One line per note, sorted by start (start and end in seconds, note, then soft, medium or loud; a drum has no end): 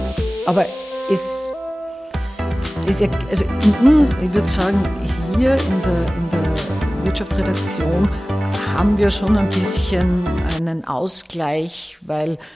0.00 0.11 C2 medium
0.00 0.14 E3 medium
0.00 0.14 A3 medium
0.00 0.15 C4 medium
0.00 0.15 G4 medium
0.00 0.19 E5 loud
0.00 riser medium
0.05 muted clean electric guitar stroke medium
0.05 closed hi-hat soft
0.18 0.44 A4 loud
0.18 kick loud
0.18 snare medium
0.42 0.68 B4 medium
0.67 0.91 C5 medium
0.91 1.54 C5 loud
1.53 2.14 E5 loud
2.14 2.33 G3 medium
2.14 9.97 G3 medium
2.14 2.26 B3 medium
2.14 2.26 E4 medium
2.14 2.25 G4 loud
2.14 9.97 B4 medium
2.14 6.04 E5 medium
2.14 4.09 B5 medium
2.14 kick loud
2.14 closed hi-hat medium
2.14 crash loud
2.26 muted clean electric guitar stroke soft
2.39 2.66 E2 loud
2.39 2.69 E3 medium
2.39 2.69 G3 medium
2.39 2.69 B3 medium
2.39 2.69 E4 medium
2.39 2.50 E4 medium
2.39 2.69 G4 medium
2.39 2.50 E5 medium
2.39 muted clean electric guitar stroke soft
2.39 closed hi-hat medium
2.51 2.62 G3 medium
2.51 2.62 B3 medium
2.51 2.63 E4 medium
2.51 2.63 G4 medium
2.51 kick medium
2.63 muted clean electric guitar stroke soft
2.63 clap loud
2.63 closed hi-hat medium
2.63 tambourine medium
2.75 2.85 E2 medium
2.75 muted clean electric guitar stroke soft
2.87 3.24 B1 medium
2.87 3.25 E3 medium
2.87 3.07 G3 medium
2.87 3.25 G3 medium
2.87 3.00 B3 loud
2.87 3.25 B3 medium
2.87 2.99 D4 medium
2.87 3.25 E4 medium
2.87 2.99 E4 loud
2.87 3.26 G4 medium
2.87 2.99 G4 loud
2.87 2.99 D5 medium
2.87 kick loud
2.87 closed hi-hat medium
3.00 muted clean electric guitar stroke medium
3.12 3.32 G3 medium
3.12 3.24 B3 medium
3.12 3.24 E4 medium
3.12 3.34 E4 medium
3.12 3.23 G4 medium
3.12 3.34 E5 medium
3.12 kick medium
3.12 closed hi-hat loud
3.24 muted clean electric guitar stroke medium
3.37 3.74 E2 loud
3.37 3.48 D4 medium
3.37 3.48 D5 medium
3.37 muted clean electric guitar stroke medium
3.37 kick medium
3.37 closed hi-hat medium
3.49 3.79 E3 medium
3.49 3.79 G3 medium
3.49 3.60 G3 soft
3.49 3.79 B3 medium
3.49 3.61 B3 medium
3.49 3.61 E4 medium
3.49 3.80 E4 medium
3.49 3.61 G4 medium
3.49 3.80 G4 medium
3.62 muted clean electric guitar stroke medium
3.62 clap loud
3.62 closed hi-hat medium
3.62 tambourine medium
3.73 3.85 G3 medium
3.73 3.85 B3 medium
3.73 3.85 E4 medium
3.73 3.86 G4 medium
3.86 4.23 B1 loud
3.86 3.97 E4 medium
3.86 3.97 E5 medium
3.86 muted clean electric guitar stroke soft
3.86 closed hi-hat medium
3.98 4.36 E3 medium
3.98 4.36 G3 medium
3.98 4.36 B3 medium
3.98 4.36 E4 medium
3.98 4.36 F#4 medium
3.98 muted clean electric guitar stroke medium
4.11 4.30 G3 medium
4.11 4.23 B3 medium
4.11 4.22 E4 medium
4.11 4.22 G4 loud
4.11 10.59 A5 loud
4.11 kick loud
4.11 closed hi-hat medium
4.23 muted clean electric guitar stroke soft
4.35 4.63 E2 loud
4.35 4.47 D4 medium
4.35 4.46 D5 medium
4.35 muted clean electric guitar stroke soft
4.35 closed hi-hat medium
4.47 4.59 G3 medium
4.47 4.59 B3 medium
4.47 4.59 E4 medium
4.47 4.60 G4 medium
4.47 kick medium
4.60 4.97 E3 loud
4.60 4.97 G3 loud
4.60 4.98 B3 loud
4.60 4.98 E4 loud
4.60 4.98 G4 loud
4.60 muted clean electric guitar stroke soft
4.60 clap loud
4.60 closed hi-hat medium
4.60 tambourine medium
4.72 4.82 E2 medium
4.72 muted clean electric guitar stroke soft
4.84 5.21 B1 loud
4.84 5.04 G3 medium
4.84 4.97 B3 medium
4.84 4.96 E4 medium
4.84 4.96 G4 loud
4.84 4.96 E5 medium
4.84 kick loud
4.84 closed hi-hat medium
4.97 muted clean electric guitar stroke soft
5.09 5.28 G3 medium
5.09 5.21 B3 loud
5.09 5.21 E4 medium
5.09 5.20 G4 loud
5.09 kick medium
5.09 closed hi-hat loud
5.22 5.51 E3 medium
5.22 5.52 G3 medium
5.22 5.52 B3 medium
5.22 5.52 E4 medium
5.22 5.52 F#4 medium
5.22 muted clean electric guitar stroke soft
5.34 5.70 E2 loud
5.34 5.56 D4 medium
5.34 5.55 D5 medium
5.34 muted clean electric guitar stroke soft
5.34 kick medium
5.34 closed hi-hat medium
5.46 5.57 G3 medium
5.46 5.58 B3 medium
5.46 5.58 E4 medium
5.46 5.58 G4 medium
5.58 5.70 D4 medium
5.58 5.69 D5 medium
5.58 muted clean electric guitar stroke soft
5.58 clap loud
5.58 closed hi-hat medium
5.58 tambourine medium
5.71 6.08 E3 medium
5.71 6.08 G3 medium
5.71 5.82 G3 medium
5.71 6.08 B3 medium
5.71 5.82 B3 medium
5.71 6.08 E4 medium
5.71 5.82 E4 medium
5.71 5.83 G4 loud
5.71 6.08 A4 medium
5.83 6.20 B1 medium
5.83 5.94 E4 medium
5.83 5.94 E5 medium
5.83 muted clean electric guitar stroke soft
5.83 closed hi-hat medium
5.95 muted clean electric guitar stroke soft
6.07 6.27 G3 loud
6.07 6.20 B3 loud
6.07 6.19 D4 loud
6.07 6.19 A4 loud
6.07 8.03 D5 medium
6.07 kick loud
6.07 closed hi-hat medium
6.20 muted clean electric guitar stroke medium
6.32 6.60 G2 loud
6.32 6.62 G3 medium
6.32 6.62 A3 medium
6.32 6.62 B3 medium
6.32 6.62 D4 medium
6.32 6.44 E4 medium
6.32 6.62 G4 medium
6.32 6.43 E5 medium
6.32 muted clean electric guitar stroke soft
6.32 closed hi-hat medium
6.44 6.56 G3 medium
6.44 6.56 B3 medium
6.44 6.56 D4 medium
6.44 6.57 A4 medium
6.44 kick medium
6.57 clap loud
6.57 closed hi-hat loud
6.57 tambourine medium
6.69 6.78 G2 medium
6.69 muted clean electric guitar stroke soft
6.81 7.18 D2 medium
6.81 7.01 G3 medium
6.81 7.19 G3 medium
6.81 7.19 A3 medium
6.81 7.19 B3 medium
6.81 6.94 B3 loud
6.81 7.19 D4 medium
6.81 6.93 D4 loud
6.81 6.93 D4 medium
6.81 7.19 E4 medium
6.81 6.93 A4 loud
6.81 6.92 D5 medium
6.81 kick loud
6.81 closed hi-hat medium
6.94 muted clean electric guitar stroke medium
7.06 7.25 G3 medium
7.06 7.18 B3 medium
7.06 7.18 D4 loud
7.06 7.28 E4 medium
7.06 7.17 A4 loud
7.06 7.28 E5 medium
7.06 kick loud
7.06 closed hi-hat loud
7.18 muted clean electric guitar stroke medium
7.30 7.67 G2 loud
7.30 7.42 D4 medium
7.30 7.42 D5 medium
7.30 muted clean electric guitar stroke medium
7.30 kick loud
7.30 closed hi-hat medium
7.43 7.73 G3 medium
7.43 7.54 G3 soft
7.43 7.73 A3 medium
7.43 7.73 B3 medium
7.43 7.54 B3 medium
7.43 7.55 D4 medium
7.43 7.73 D4 medium
7.43 7.73 G4 medium
7.43 7.55 A4 medium
7.55 muted clean electric guitar stroke soft
7.55 clap loud
7.55 closed hi-hat medium
7.55 tambourine medium
7.67 7.78 G3 medium
7.67 7.79 B3 medium
7.67 7.79 D4 medium
7.67 7.79 A4 medium
7.79 8.16 D2 medium
7.79 7.91 E4 medium
7.79 7.91 E5 medium
7.79 muted clean electric guitar stroke soft
7.79 closed hi-hat medium
7.92 8.29 G3 medium
7.92 8.29 A3 medium
7.92 8.30 B3 medium
7.92 8.30 D4 medium
7.92 8.30 G4 medium
7.92 muted clean electric guitar stroke soft
8.04 8.23 G3 medium
8.04 8.16 B3 loud
8.04 8.16 D4 loud
8.04 8.15 A4 loud
8.04 10.59 E5 medium
8.04 kick loud
8.04 closed hi-hat medium
8.16 muted clean electric guitar stroke medium
8.29 8.56 G2 loud
8.29 8.40 D4 medium
8.29 8.40 D5 medium
8.29 muted clean electric guitar stroke soft
8.29 closed hi-hat medium
8.41 8.52 G3 medium
8.41 8.53 B3 medium
8.41 8.53 D4 medium
8.41 8.53 A4 medium
8.53 8.91 G3 loud
8.53 8.91 A3 loud
8.53 8.91 B3 loud
8.53 8.91 D4 loud
8.53 8.91 G4 loud
8.53 clap loud
8.53 closed hi-hat medium
8.53 tambourine medium
8.66 8.75 G2 medium
8.66 muted clean electric guitar stroke soft
8.78 9.15 D2 medium
8.78 8.97 G3 medium
8.78 8.90 B3 loud
8.78 8.90 D4 medium
8.78 8.89 E4 medium
8.78 8.89 A4 loud
8.78 8.89 E5 medium
8.78 kick loud
8.78 closed hi-hat medium
8.90 muted clean electric guitar stroke medium
9.02 9.22 G3 medium
9.02 9.15 B3 medium
9.02 9.14 D4 loud
9.02 9.13 A4 loud
9.02 kick medium
9.02 closed hi-hat loud
9.15 9.45 G3 medium
9.15 9.45 A3 medium
9.15 9.45 B3 medium
9.15 9.45 D4 medium
9.15 9.45 G4 medium
9.15 muted clean electric guitar stroke soft
9.27 9.64 G2 loud
9.27 9.49 D4 medium
9.27 9.49 D5 medium
9.27 muted clean electric guitar stroke soft
9.27 kick medium
9.27 closed hi-hat medium
9.39 9.50 G3 medium
9.39 9.51 B3 medium
9.39 9.51 D4 medium
9.39 9.51 A4 medium
9.51 muted clean electric guitar stroke soft
9.51 clap loud
9.51 closed hi-hat medium
9.51 tambourine medium
9.64 10.01 G3 medium
9.64 9.75 G3 medium
9.64 10.01 A3 medium
9.64 10.01 B3 medium
9.64 9.75 B3 medium
9.64 9.76 D4 medium
9.64 10.01 D4 medium
9.64 9.76 A4 medium
9.64 10.01 A4 loud
9.76 10.13 D2 medium
9.76 muted clean electric guitar stroke soft
9.76 kick medium
9.76 closed hi-hat medium
9.88 muted clean electric guitar stroke medium
10.00 10.20 F#3 medium
10.00 10.13 A3 loud
10.00 10.12 E4 loud
10.00 10.59 F#4 medium
10.00 10.12 A4 loud
10.00 10.59 D5 medium
10.00 kick loud
10.00 closed hi-hat medium
10.13 muted clean electric guitar stroke medium
10.25 10.53 D2 loud
10.25 10.56 F#3 medium
10.25 10.56 A3 medium
10.25 10.56 D4 medium
10.25 10.56 E4 medium
10.25 10.37 E4 medium
10.25 10.56 F#4 medium
10.25 10.37 E5 medium
10.25 muted clean electric guitar stroke soft
10.25 closed hi-hat medium
10.38 10.49 F#3 medium
10.38 10.49 A3 medium
10.38 10.50 E4 medium
10.38 10.50 A4 medium
10.38 kick medium
10.50 muted clean electric guitar stroke soft
10.50 clap loud
10.50 closed hi-hat medium
10.50 tambourine medium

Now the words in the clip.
aber es, es, also in uns, ich würde sagen, hier in der, in der Wirtschaftsredaktion haben wir schon ein bisschen einen Ausgleich, weil